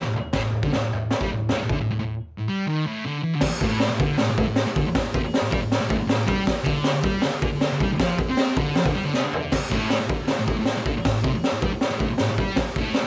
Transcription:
0.05 A2
0.13 muted distorted electric guitar stroke, floor tom
0.33 A2, kick, snare, floor tom
0.44 A2
0.53 floor tom
0.63 D3, kick
0.73 A2, snare, floor tom
0.93 A2, floor tom
1.11 snare, floor tom
1.21 G3, kick
1.30 A2, floor tom
1.49 A2, snare, floor tom
1.63 A2
1.69 D3, kick, floor tom
1.81 A2
1.91 A2
1.99 A2
2.38 A2
2.48 G3
2.67 D#3
2.86 A2
3.05 D3
3.23 E3
3.35 D3
3.41 kick, snare, crash
3.61 A2, kick
3.80 snare, open hi-hat
3.91 A2
4.00 D3, kick
4.18 A2, snare, open hi-hat
4.29 A2
4.38 A2, kick
4.48 A2
4.56 snare, open hi-hat
4.67 A2
4.76 D3, kick
4.86 muted distorted electric guitar stroke
4.95 A2, kick, snare, open hi-hat
5.14 C3, kick
5.23 muted distorted electric guitar stroke
5.34 snare, open hi-hat
5.42 A2
5.51 G3, kick
5.61 A2
5.72 snare, open hi-hat
5.80 A2
5.89 A2, kick
5.98 muted distorted electric guitar stroke
6.07 A2, snare, open hi-hat
6.15 A2
6.26 G3, kick
6.47 kick, snare, open hi-hat
6.64 D3, kick
6.84 snare, open hi-hat
6.94 D3
7.04 G3, kick
7.22 D3, snare, open hi-hat
7.32 D3
7.42 D3, kick
7.52 D3
7.61 snare, open hi-hat
7.72 D3
7.80 G3, kick
7.92 muted distorted electric guitar stroke
8.00 F3, kick, snare, open hi-hat
8.19 D3, kick
8.29 C4
8.37 snare, open hi-hat
8.57 D3, kick
8.76 F3, snare, open hi-hat
8.86 D3, kick
8.95 G3
9.04 D3
9.14 C3, snare
9.25 D3
9.33 floor tom
9.52 kick, snare, crash
9.71 A2, kick
9.90 snare, open hi-hat
10.00 A2
10.09 D3, kick
10.27 A2, snare, open hi-hat
10.39 A2
10.47 A2, kick
10.59 A2
10.65 snare, open hi-hat
10.77 A2
10.86 D3, kick
10.97 muted distorted electric guitar stroke
11.05 A2, kick, snare, open hi-hat
11.24 C3, kick
11.34 muted distorted electric guitar stroke
11.44 snare, open hi-hat
11.53 A2
11.62 G3, kick
11.72 A2
11.81 snare, open hi-hat
11.91 A2
11.99 A2, kick
12.10 muted distorted electric guitar stroke
12.18 A2, snare, open hi-hat
12.29 A2
12.38 G3, kick
12.56 kick, snare, open hi-hat
12.76 A2, kick
12.94 snare, open hi-hat

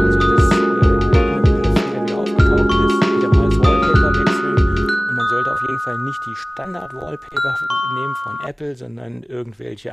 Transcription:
Already playing: F#1 F#3 G#3 A#3 C#4 F4 F#4 G#4 F#6
0.00 A#4
0.20 D#6, closed hi-hat
0.38 F1, kick, closed hi-hat
0.51 snare, closed hi-hat
0.82 F#1, kick, closed hi-hat
1.01 closed hi-hat
1.13 C#4 F4 A#4, kick, closed hi-hat
1.44 kick, closed hi-hat
1.64 G#1, closed hi-hat
1.76 snare, closed hi-hat
2.08 closed hi-hat
2.26 closed hi-hat
2.35 F#1 G#3 C#4 F4, kick
2.39 F#4 G4 F6, closed hi-hat
2.49 G#4
2.58 closed hi-hat
2.69 F1 C#6, closed hi-hat
2.90 closed hi-hat
3.02 snare, closed hi-hat
3.21 closed hi-hat
3.32 G#1, kick, closed hi-hat
3.51 closed hi-hat
3.63 C#4 F4 A#4 D#6, kick, closed hi-hat
3.82 F1 F6, snare, closed hi-hat
3.94 F1 F#6, kick, closed hi-hat
4.14 closed hi-hat
4.26 snare, closed hi-hat
4.57 F1, kick, closed hi-hat
4.76 closed hi-hat
4.89 F#6
5.20 D#6
7.37 F6
7.70 C#6

